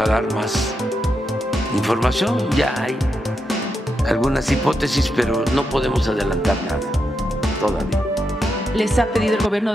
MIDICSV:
0, 0, Header, 1, 6, 480
1, 0, Start_track
1, 0, Tempo, 491803
1, 56, Time_signature, 4, 2, 24, 8
1, 9234, End_track
2, 0, Start_track
2, 0, Title_t, "Analog synth lead"
2, 0, Program_c, 0, 81
2, 58, Note_on_c, 0, 69, 100
2, 280, Note_off_c, 0, 69, 0
2, 298, Note_on_c, 0, 67, 90
2, 743, Note_off_c, 0, 67, 0
2, 776, Note_on_c, 0, 71, 91
2, 999, Note_off_c, 0, 71, 0
2, 1016, Note_on_c, 0, 72, 103
2, 2500, Note_off_c, 0, 72, 0
2, 2500, Note_on_c, 0, 71, 103
2, 3377, Note_off_c, 0, 71, 0
2, 3893, Note_on_c, 0, 74, 110
2, 4340, Note_off_c, 0, 74, 0
2, 4374, Note_on_c, 0, 72, 96
2, 4821, Note_off_c, 0, 72, 0
2, 4852, Note_on_c, 0, 72, 104
2, 5077, Note_off_c, 0, 72, 0
2, 5093, Note_on_c, 0, 74, 118
2, 5573, Note_on_c, 0, 72, 112
2, 5587, Note_off_c, 0, 74, 0
2, 6047, Note_off_c, 0, 72, 0
2, 6053, Note_on_c, 0, 69, 97
2, 6500, Note_off_c, 0, 69, 0
2, 6533, Note_on_c, 0, 71, 92
2, 6772, Note_on_c, 0, 72, 100
2, 6787, Note_off_c, 0, 71, 0
2, 7251, Note_on_c, 0, 69, 93
2, 7266, Note_off_c, 0, 72, 0
2, 7613, Note_off_c, 0, 69, 0
2, 7731, Note_on_c, 0, 74, 110
2, 8179, Note_off_c, 0, 74, 0
2, 8213, Note_on_c, 0, 71, 91
2, 8660, Note_off_c, 0, 71, 0
2, 8691, Note_on_c, 0, 71, 91
2, 8930, Note_on_c, 0, 74, 98
2, 8945, Note_off_c, 0, 71, 0
2, 9046, Note_off_c, 0, 74, 0
2, 9052, Note_on_c, 0, 72, 102
2, 9234, Note_off_c, 0, 72, 0
2, 9234, End_track
3, 0, Start_track
3, 0, Title_t, "Synth arpeggio sound"
3, 0, Program_c, 1, 84
3, 56, Note_on_c, 1, 60, 100
3, 112, Note_off_c, 1, 60, 0
3, 176, Note_on_c, 1, 67, 105
3, 270, Note_off_c, 1, 67, 0
3, 296, Note_on_c, 1, 60, 79
3, 352, Note_off_c, 1, 60, 0
3, 415, Note_on_c, 1, 69, 79
3, 510, Note_off_c, 1, 69, 0
3, 535, Note_on_c, 1, 60, 82
3, 592, Note_off_c, 1, 60, 0
3, 655, Note_on_c, 1, 72, 75
3, 769, Note_off_c, 1, 72, 0
3, 776, Note_on_c, 1, 60, 77
3, 870, Note_off_c, 1, 60, 0
3, 895, Note_on_c, 1, 67, 97
3, 990, Note_off_c, 1, 67, 0
3, 1016, Note_on_c, 1, 60, 98
3, 1110, Note_off_c, 1, 60, 0
3, 1136, Note_on_c, 1, 69, 104
3, 1230, Note_off_c, 1, 69, 0
3, 1256, Note_on_c, 1, 60, 78
3, 1312, Note_off_c, 1, 60, 0
3, 1375, Note_on_c, 1, 72, 101
3, 1489, Note_off_c, 1, 72, 0
3, 1496, Note_on_c, 1, 60, 81
3, 1552, Note_off_c, 1, 60, 0
3, 1616, Note_on_c, 1, 67, 78
3, 1672, Note_off_c, 1, 67, 0
3, 1735, Note_on_c, 1, 60, 80
3, 1830, Note_off_c, 1, 60, 0
3, 1855, Note_on_c, 1, 69, 80
3, 1949, Note_off_c, 1, 69, 0
3, 1975, Note_on_c, 1, 60, 95
3, 2032, Note_off_c, 1, 60, 0
3, 2096, Note_on_c, 1, 67, 99
3, 2190, Note_off_c, 1, 67, 0
3, 2215, Note_on_c, 1, 60, 74
3, 2272, Note_off_c, 1, 60, 0
3, 2335, Note_on_c, 1, 69, 79
3, 2430, Note_off_c, 1, 69, 0
3, 2455, Note_on_c, 1, 60, 83
3, 2512, Note_off_c, 1, 60, 0
3, 2575, Note_on_c, 1, 72, 81
3, 2689, Note_off_c, 1, 72, 0
3, 2695, Note_on_c, 1, 60, 76
3, 2790, Note_off_c, 1, 60, 0
3, 2815, Note_on_c, 1, 67, 98
3, 2910, Note_off_c, 1, 67, 0
3, 2936, Note_on_c, 1, 60, 104
3, 3030, Note_off_c, 1, 60, 0
3, 3056, Note_on_c, 1, 69, 97
3, 3150, Note_off_c, 1, 69, 0
3, 3176, Note_on_c, 1, 72, 108
3, 3270, Note_off_c, 1, 72, 0
3, 3296, Note_on_c, 1, 60, 78
3, 3410, Note_off_c, 1, 60, 0
3, 3416, Note_on_c, 1, 72, 83
3, 3472, Note_off_c, 1, 72, 0
3, 3535, Note_on_c, 1, 60, 78
3, 3630, Note_off_c, 1, 60, 0
3, 3656, Note_on_c, 1, 69, 82
3, 3750, Note_off_c, 1, 69, 0
3, 3776, Note_on_c, 1, 69, 102
3, 3832, Note_off_c, 1, 69, 0
3, 3895, Note_on_c, 1, 60, 96
3, 3952, Note_off_c, 1, 60, 0
3, 4015, Note_on_c, 1, 65, 106
3, 4110, Note_off_c, 1, 65, 0
3, 4136, Note_on_c, 1, 60, 77
3, 4192, Note_off_c, 1, 60, 0
3, 4255, Note_on_c, 1, 69, 78
3, 4350, Note_off_c, 1, 69, 0
3, 4615, Note_on_c, 1, 60, 74
3, 4710, Note_off_c, 1, 60, 0
3, 4735, Note_on_c, 1, 65, 106
3, 4830, Note_off_c, 1, 65, 0
3, 4854, Note_on_c, 1, 60, 99
3, 4949, Note_off_c, 1, 60, 0
3, 4975, Note_on_c, 1, 69, 101
3, 5070, Note_off_c, 1, 69, 0
3, 5095, Note_on_c, 1, 60, 75
3, 5152, Note_off_c, 1, 60, 0
3, 5215, Note_on_c, 1, 72, 101
3, 5329, Note_off_c, 1, 72, 0
3, 5335, Note_on_c, 1, 60, 83
3, 5392, Note_off_c, 1, 60, 0
3, 5455, Note_on_c, 1, 65, 76
3, 5512, Note_off_c, 1, 65, 0
3, 5575, Note_on_c, 1, 60, 75
3, 5670, Note_off_c, 1, 60, 0
3, 5696, Note_on_c, 1, 69, 75
3, 5790, Note_off_c, 1, 69, 0
3, 5816, Note_on_c, 1, 60, 102
3, 5872, Note_off_c, 1, 60, 0
3, 5936, Note_on_c, 1, 65, 102
3, 6030, Note_off_c, 1, 65, 0
3, 6056, Note_on_c, 1, 60, 80
3, 6112, Note_off_c, 1, 60, 0
3, 6176, Note_on_c, 1, 69, 77
3, 6270, Note_off_c, 1, 69, 0
3, 6296, Note_on_c, 1, 60, 81
3, 6352, Note_off_c, 1, 60, 0
3, 6415, Note_on_c, 1, 72, 74
3, 6529, Note_off_c, 1, 72, 0
3, 6535, Note_on_c, 1, 60, 77
3, 6630, Note_off_c, 1, 60, 0
3, 6656, Note_on_c, 1, 65, 104
3, 6750, Note_off_c, 1, 65, 0
3, 6776, Note_on_c, 1, 60, 99
3, 6870, Note_off_c, 1, 60, 0
3, 6896, Note_on_c, 1, 69, 99
3, 6990, Note_off_c, 1, 69, 0
3, 7016, Note_on_c, 1, 60, 74
3, 7072, Note_off_c, 1, 60, 0
3, 7135, Note_on_c, 1, 72, 104
3, 7249, Note_off_c, 1, 72, 0
3, 7256, Note_on_c, 1, 60, 85
3, 7312, Note_off_c, 1, 60, 0
3, 7375, Note_on_c, 1, 65, 83
3, 7432, Note_off_c, 1, 65, 0
3, 7495, Note_on_c, 1, 60, 77
3, 7590, Note_off_c, 1, 60, 0
3, 7615, Note_on_c, 1, 69, 76
3, 7710, Note_off_c, 1, 69, 0
3, 7735, Note_on_c, 1, 59, 100
3, 7792, Note_off_c, 1, 59, 0
3, 7854, Note_on_c, 1, 67, 107
3, 7949, Note_off_c, 1, 67, 0
3, 7974, Note_on_c, 1, 59, 79
3, 8031, Note_off_c, 1, 59, 0
3, 8094, Note_on_c, 1, 69, 79
3, 8189, Note_off_c, 1, 69, 0
3, 8214, Note_on_c, 1, 59, 81
3, 8271, Note_off_c, 1, 59, 0
3, 8335, Note_on_c, 1, 71, 75
3, 8449, Note_off_c, 1, 71, 0
3, 8454, Note_on_c, 1, 59, 79
3, 8549, Note_off_c, 1, 59, 0
3, 8574, Note_on_c, 1, 67, 100
3, 8669, Note_off_c, 1, 67, 0
3, 8694, Note_on_c, 1, 59, 97
3, 8789, Note_off_c, 1, 59, 0
3, 8814, Note_on_c, 1, 69, 103
3, 8909, Note_off_c, 1, 69, 0
3, 8934, Note_on_c, 1, 59, 79
3, 8991, Note_off_c, 1, 59, 0
3, 9054, Note_on_c, 1, 71, 103
3, 9168, Note_off_c, 1, 71, 0
3, 9174, Note_on_c, 1, 59, 88
3, 9231, Note_off_c, 1, 59, 0
3, 9234, End_track
4, 0, Start_track
4, 0, Title_t, "Analog synth pad"
4, 0, Program_c, 2, 89
4, 0, Note_on_c, 2, 57, 76
4, 55, Note_on_c, 2, 64, 76
4, 55, Note_on_c, 2, 72, 91
4, 56, Note_on_c, 2, 67, 76
4, 3856, Note_off_c, 2, 57, 0
4, 3857, Note_off_c, 2, 64, 0
4, 3857, Note_off_c, 2, 67, 0
4, 3857, Note_off_c, 2, 72, 0
4, 3894, Note_on_c, 2, 50, 85
4, 3894, Note_on_c, 2, 57, 78
4, 3894, Note_on_c, 2, 60, 79
4, 3894, Note_on_c, 2, 65, 91
4, 7696, Note_off_c, 2, 50, 0
4, 7696, Note_off_c, 2, 57, 0
4, 7696, Note_off_c, 2, 60, 0
4, 7696, Note_off_c, 2, 65, 0
4, 7735, Note_on_c, 2, 62, 72
4, 7735, Note_on_c, 2, 69, 79
4, 7735, Note_on_c, 2, 83, 87
4, 7736, Note_on_c, 2, 55, 82
4, 9234, Note_off_c, 2, 55, 0
4, 9234, Note_off_c, 2, 62, 0
4, 9234, Note_off_c, 2, 69, 0
4, 9234, Note_off_c, 2, 83, 0
4, 9234, End_track
5, 0, Start_track
5, 0, Title_t, "Analog synth bass"
5, 0, Program_c, 3, 38
5, 55, Note_on_c, 3, 33, 92
5, 142, Note_off_c, 3, 33, 0
5, 295, Note_on_c, 3, 45, 92
5, 468, Note_off_c, 3, 45, 0
5, 535, Note_on_c, 3, 33, 85
5, 622, Note_off_c, 3, 33, 0
5, 775, Note_on_c, 3, 45, 80
5, 862, Note_off_c, 3, 45, 0
5, 1015, Note_on_c, 3, 33, 95
5, 1102, Note_off_c, 3, 33, 0
5, 1256, Note_on_c, 3, 45, 81
5, 1342, Note_off_c, 3, 45, 0
5, 1495, Note_on_c, 3, 33, 82
5, 1582, Note_off_c, 3, 33, 0
5, 1736, Note_on_c, 3, 45, 95
5, 1909, Note_off_c, 3, 45, 0
5, 1975, Note_on_c, 3, 33, 92
5, 2062, Note_off_c, 3, 33, 0
5, 2216, Note_on_c, 3, 45, 87
5, 2389, Note_off_c, 3, 45, 0
5, 2455, Note_on_c, 3, 33, 83
5, 2542, Note_off_c, 3, 33, 0
5, 2696, Note_on_c, 3, 45, 87
5, 2782, Note_off_c, 3, 45, 0
5, 2936, Note_on_c, 3, 33, 91
5, 3108, Note_off_c, 3, 33, 0
5, 3175, Note_on_c, 3, 45, 86
5, 3262, Note_off_c, 3, 45, 0
5, 3895, Note_on_c, 3, 38, 97
5, 3982, Note_off_c, 3, 38, 0
5, 4134, Note_on_c, 3, 26, 84
5, 4308, Note_off_c, 3, 26, 0
5, 4375, Note_on_c, 3, 38, 82
5, 4462, Note_off_c, 3, 38, 0
5, 4614, Note_on_c, 3, 26, 81
5, 4701, Note_off_c, 3, 26, 0
5, 4855, Note_on_c, 3, 38, 92
5, 4942, Note_off_c, 3, 38, 0
5, 5095, Note_on_c, 3, 26, 81
5, 5182, Note_off_c, 3, 26, 0
5, 5335, Note_on_c, 3, 38, 73
5, 5422, Note_off_c, 3, 38, 0
5, 5574, Note_on_c, 3, 26, 92
5, 5748, Note_off_c, 3, 26, 0
5, 5815, Note_on_c, 3, 38, 95
5, 5901, Note_off_c, 3, 38, 0
5, 6054, Note_on_c, 3, 26, 90
5, 6228, Note_off_c, 3, 26, 0
5, 6294, Note_on_c, 3, 38, 80
5, 6381, Note_off_c, 3, 38, 0
5, 6535, Note_on_c, 3, 26, 84
5, 6621, Note_off_c, 3, 26, 0
5, 6774, Note_on_c, 3, 38, 93
5, 6948, Note_off_c, 3, 38, 0
5, 7014, Note_on_c, 3, 26, 94
5, 7188, Note_off_c, 3, 26, 0
5, 7254, Note_on_c, 3, 38, 81
5, 7341, Note_off_c, 3, 38, 0
5, 7494, Note_on_c, 3, 26, 90
5, 7668, Note_off_c, 3, 26, 0
5, 7735, Note_on_c, 3, 43, 101
5, 7821, Note_off_c, 3, 43, 0
5, 7974, Note_on_c, 3, 31, 91
5, 8148, Note_off_c, 3, 31, 0
5, 8214, Note_on_c, 3, 43, 84
5, 8301, Note_off_c, 3, 43, 0
5, 8454, Note_on_c, 3, 31, 85
5, 8541, Note_off_c, 3, 31, 0
5, 8694, Note_on_c, 3, 43, 94
5, 8781, Note_off_c, 3, 43, 0
5, 8934, Note_on_c, 3, 31, 86
5, 9021, Note_off_c, 3, 31, 0
5, 9175, Note_on_c, 3, 43, 77
5, 9234, Note_off_c, 3, 43, 0
5, 9234, End_track
6, 0, Start_track
6, 0, Title_t, "Drums"
6, 55, Note_on_c, 9, 36, 109
6, 55, Note_on_c, 9, 42, 89
6, 152, Note_off_c, 9, 42, 0
6, 153, Note_off_c, 9, 36, 0
6, 295, Note_on_c, 9, 42, 80
6, 393, Note_off_c, 9, 42, 0
6, 415, Note_on_c, 9, 42, 53
6, 513, Note_off_c, 9, 42, 0
6, 535, Note_on_c, 9, 36, 101
6, 535, Note_on_c, 9, 38, 107
6, 535, Note_on_c, 9, 42, 76
6, 633, Note_off_c, 9, 36, 0
6, 633, Note_off_c, 9, 38, 0
6, 633, Note_off_c, 9, 42, 0
6, 775, Note_on_c, 9, 42, 86
6, 872, Note_off_c, 9, 42, 0
6, 895, Note_on_c, 9, 42, 54
6, 992, Note_off_c, 9, 42, 0
6, 1015, Note_on_c, 9, 36, 115
6, 1015, Note_on_c, 9, 42, 87
6, 1112, Note_off_c, 9, 42, 0
6, 1113, Note_off_c, 9, 36, 0
6, 1255, Note_on_c, 9, 42, 80
6, 1353, Note_off_c, 9, 42, 0
6, 1375, Note_on_c, 9, 42, 56
6, 1473, Note_off_c, 9, 42, 0
6, 1495, Note_on_c, 9, 36, 104
6, 1496, Note_on_c, 9, 38, 114
6, 1496, Note_on_c, 9, 42, 83
6, 1593, Note_off_c, 9, 36, 0
6, 1594, Note_off_c, 9, 38, 0
6, 1594, Note_off_c, 9, 42, 0
6, 1616, Note_on_c, 9, 42, 37
6, 1714, Note_off_c, 9, 42, 0
6, 1736, Note_on_c, 9, 42, 79
6, 1834, Note_off_c, 9, 42, 0
6, 1856, Note_on_c, 9, 42, 55
6, 1954, Note_off_c, 9, 42, 0
6, 1975, Note_on_c, 9, 36, 118
6, 1976, Note_on_c, 9, 42, 86
6, 2073, Note_off_c, 9, 36, 0
6, 2074, Note_off_c, 9, 42, 0
6, 2096, Note_on_c, 9, 42, 37
6, 2194, Note_off_c, 9, 42, 0
6, 2216, Note_on_c, 9, 42, 83
6, 2314, Note_off_c, 9, 42, 0
6, 2337, Note_on_c, 9, 42, 57
6, 2434, Note_off_c, 9, 42, 0
6, 2455, Note_on_c, 9, 36, 104
6, 2456, Note_on_c, 9, 38, 114
6, 2456, Note_on_c, 9, 42, 81
6, 2553, Note_off_c, 9, 36, 0
6, 2554, Note_off_c, 9, 38, 0
6, 2554, Note_off_c, 9, 42, 0
6, 2577, Note_on_c, 9, 42, 40
6, 2674, Note_off_c, 9, 42, 0
6, 2696, Note_on_c, 9, 42, 82
6, 2794, Note_off_c, 9, 42, 0
6, 2816, Note_on_c, 9, 42, 58
6, 2914, Note_off_c, 9, 42, 0
6, 2935, Note_on_c, 9, 36, 109
6, 2936, Note_on_c, 9, 42, 84
6, 3033, Note_off_c, 9, 36, 0
6, 3033, Note_off_c, 9, 42, 0
6, 3056, Note_on_c, 9, 42, 37
6, 3153, Note_off_c, 9, 42, 0
6, 3176, Note_on_c, 9, 42, 84
6, 3273, Note_off_c, 9, 42, 0
6, 3295, Note_on_c, 9, 42, 58
6, 3393, Note_off_c, 9, 42, 0
6, 3415, Note_on_c, 9, 38, 121
6, 3415, Note_on_c, 9, 42, 88
6, 3415, Note_on_c, 9, 48, 61
6, 3513, Note_off_c, 9, 38, 0
6, 3513, Note_off_c, 9, 42, 0
6, 3513, Note_off_c, 9, 48, 0
6, 3535, Note_on_c, 9, 42, 38
6, 3535, Note_on_c, 9, 48, 61
6, 3633, Note_off_c, 9, 42, 0
6, 3633, Note_off_c, 9, 48, 0
6, 3655, Note_on_c, 9, 42, 79
6, 3753, Note_off_c, 9, 42, 0
6, 3776, Note_on_c, 9, 42, 55
6, 3776, Note_on_c, 9, 45, 82
6, 3873, Note_off_c, 9, 42, 0
6, 3873, Note_off_c, 9, 45, 0
6, 3895, Note_on_c, 9, 36, 115
6, 3896, Note_on_c, 9, 42, 84
6, 3993, Note_off_c, 9, 36, 0
6, 3993, Note_off_c, 9, 42, 0
6, 4135, Note_on_c, 9, 42, 80
6, 4233, Note_off_c, 9, 42, 0
6, 4255, Note_on_c, 9, 42, 54
6, 4353, Note_off_c, 9, 42, 0
6, 4375, Note_on_c, 9, 36, 100
6, 4375, Note_on_c, 9, 38, 112
6, 4375, Note_on_c, 9, 42, 81
6, 4472, Note_off_c, 9, 38, 0
6, 4472, Note_off_c, 9, 42, 0
6, 4473, Note_off_c, 9, 36, 0
6, 4495, Note_on_c, 9, 48, 60
6, 4593, Note_off_c, 9, 48, 0
6, 4615, Note_on_c, 9, 42, 81
6, 4712, Note_off_c, 9, 42, 0
6, 4735, Note_on_c, 9, 42, 55
6, 4832, Note_off_c, 9, 42, 0
6, 4854, Note_on_c, 9, 42, 84
6, 4855, Note_on_c, 9, 36, 117
6, 4952, Note_off_c, 9, 36, 0
6, 4952, Note_off_c, 9, 42, 0
6, 5095, Note_on_c, 9, 42, 83
6, 5095, Note_on_c, 9, 48, 59
6, 5193, Note_off_c, 9, 42, 0
6, 5193, Note_off_c, 9, 48, 0
6, 5215, Note_on_c, 9, 42, 55
6, 5312, Note_off_c, 9, 42, 0
6, 5335, Note_on_c, 9, 36, 110
6, 5335, Note_on_c, 9, 38, 120
6, 5335, Note_on_c, 9, 42, 84
6, 5432, Note_off_c, 9, 36, 0
6, 5432, Note_off_c, 9, 38, 0
6, 5432, Note_off_c, 9, 42, 0
6, 5455, Note_on_c, 9, 42, 38
6, 5553, Note_off_c, 9, 42, 0
6, 5574, Note_on_c, 9, 42, 79
6, 5672, Note_off_c, 9, 42, 0
6, 5695, Note_on_c, 9, 42, 52
6, 5792, Note_off_c, 9, 42, 0
6, 5815, Note_on_c, 9, 36, 124
6, 5815, Note_on_c, 9, 42, 82
6, 5912, Note_off_c, 9, 36, 0
6, 5912, Note_off_c, 9, 42, 0
6, 6054, Note_on_c, 9, 42, 82
6, 6152, Note_off_c, 9, 42, 0
6, 6174, Note_on_c, 9, 42, 51
6, 6272, Note_off_c, 9, 42, 0
6, 6294, Note_on_c, 9, 38, 122
6, 6294, Note_on_c, 9, 42, 76
6, 6295, Note_on_c, 9, 36, 107
6, 6392, Note_off_c, 9, 36, 0
6, 6392, Note_off_c, 9, 38, 0
6, 6392, Note_off_c, 9, 42, 0
6, 6534, Note_on_c, 9, 42, 83
6, 6632, Note_off_c, 9, 42, 0
6, 6654, Note_on_c, 9, 42, 56
6, 6752, Note_off_c, 9, 42, 0
6, 6774, Note_on_c, 9, 36, 121
6, 6774, Note_on_c, 9, 42, 82
6, 6872, Note_off_c, 9, 36, 0
6, 6872, Note_off_c, 9, 42, 0
6, 7014, Note_on_c, 9, 42, 80
6, 7014, Note_on_c, 9, 48, 57
6, 7112, Note_off_c, 9, 42, 0
6, 7112, Note_off_c, 9, 48, 0
6, 7135, Note_on_c, 9, 42, 55
6, 7232, Note_off_c, 9, 42, 0
6, 7254, Note_on_c, 9, 36, 115
6, 7255, Note_on_c, 9, 38, 127
6, 7255, Note_on_c, 9, 42, 82
6, 7352, Note_off_c, 9, 36, 0
6, 7352, Note_off_c, 9, 38, 0
6, 7352, Note_off_c, 9, 42, 0
6, 7375, Note_on_c, 9, 42, 38
6, 7472, Note_off_c, 9, 42, 0
6, 7494, Note_on_c, 9, 42, 77
6, 7592, Note_off_c, 9, 42, 0
6, 7614, Note_on_c, 9, 42, 53
6, 7614, Note_on_c, 9, 48, 76
6, 7712, Note_off_c, 9, 42, 0
6, 7712, Note_off_c, 9, 48, 0
6, 7734, Note_on_c, 9, 36, 122
6, 7734, Note_on_c, 9, 42, 82
6, 7832, Note_off_c, 9, 36, 0
6, 7832, Note_off_c, 9, 42, 0
6, 7974, Note_on_c, 9, 42, 80
6, 8072, Note_off_c, 9, 42, 0
6, 8094, Note_on_c, 9, 42, 51
6, 8192, Note_off_c, 9, 42, 0
6, 8214, Note_on_c, 9, 36, 110
6, 8215, Note_on_c, 9, 38, 127
6, 8215, Note_on_c, 9, 42, 77
6, 8312, Note_off_c, 9, 36, 0
6, 8313, Note_off_c, 9, 38, 0
6, 8313, Note_off_c, 9, 42, 0
6, 8335, Note_on_c, 9, 48, 57
6, 8432, Note_off_c, 9, 48, 0
6, 8455, Note_on_c, 9, 42, 78
6, 8552, Note_off_c, 9, 42, 0
6, 8575, Note_on_c, 9, 42, 53
6, 8673, Note_off_c, 9, 42, 0
6, 8695, Note_on_c, 9, 36, 121
6, 8696, Note_on_c, 9, 42, 82
6, 8792, Note_off_c, 9, 36, 0
6, 8793, Note_off_c, 9, 42, 0
6, 8935, Note_on_c, 9, 42, 75
6, 8935, Note_on_c, 9, 48, 56
6, 9033, Note_off_c, 9, 42, 0
6, 9033, Note_off_c, 9, 48, 0
6, 9056, Note_on_c, 9, 42, 52
6, 9154, Note_off_c, 9, 42, 0
6, 9174, Note_on_c, 9, 36, 114
6, 9175, Note_on_c, 9, 38, 127
6, 9175, Note_on_c, 9, 42, 79
6, 9234, Note_off_c, 9, 36, 0
6, 9234, Note_off_c, 9, 38, 0
6, 9234, Note_off_c, 9, 42, 0
6, 9234, End_track
0, 0, End_of_file